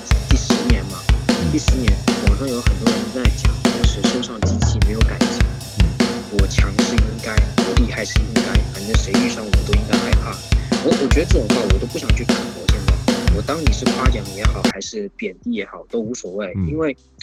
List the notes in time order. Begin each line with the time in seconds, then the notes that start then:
0.11 kick, open hi-hat
0.31 kick
0.50 snare, open hi-hat
0.70 kick
0.90 open hi-hat
1.09 kick
1.29 snare, open hi-hat
1.68 kick, open hi-hat
1.88 kick
2.07 snare, open hi-hat
2.27 kick
2.47 open hi-hat
2.67 kick
2.86 snare, open hi-hat
3.25 kick, open hi-hat
3.45 kick
3.65 snare, open hi-hat
3.84 kick
4.04 snare
4.42 mid tom
4.62 floor tom
4.82 kick, open hi-hat
5.01 kick
5.21 snare, open hi-hat
5.41 kick
5.61 open hi-hat
5.80 kick
6.00 snare, open hi-hat
6.39 kick, open hi-hat
6.58 kick
6.78 snare, open hi-hat
6.98 kick
7.19 open hi-hat
7.37 kick
7.58 snare, open hi-hat
7.77 kick
7.97 open hi-hat
8.16 kick
8.36 snare, open hi-hat
8.55 kick
8.75 open hi-hat
8.94 kick
9.14 snare, open hi-hat
9.53 kick, open hi-hat
9.73 kick
9.93 snare, open hi-hat
10.13 kick
10.32 open hi-hat
10.52 kick
10.72 snare
10.91 snare
11.11 kick, open hi-hat
11.31 kick
11.50 snare, open hi-hat
11.70 kick
11.90 open hi-hat
12.10 kick
12.29 snare, open hi-hat
12.69 kick, open hi-hat
12.88 kick
13.08 snare, open hi-hat
13.28 kick
13.47 open hi-hat
13.67 kick
13.86 snare, open hi-hat
14.06 kick
14.25 open hi-hat
14.45 kick
14.64 snare, open hi-hat